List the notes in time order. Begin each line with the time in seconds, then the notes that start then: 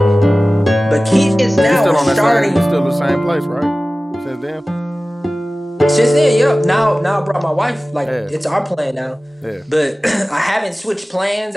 Already playing: G#2 B4
0.22 F3 D4
0.66 A2 C#5
1.11 G3 E4
1.58 D3 C#5
2.07 F4
2.56 F3 D5
3.09 F4
3.62 D4
4.14 F4
4.67 F3
5.24 F4
5.80 D3 F4 A4 D5 F5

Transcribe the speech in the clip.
Mm-hmm. But kids now You still are on that starting. same? You still the same place, right? Since then? Since then, yeah. Now, now I brought my wife. Like, Yeah. it's our plan now. Yeah. But I haven't switched plans.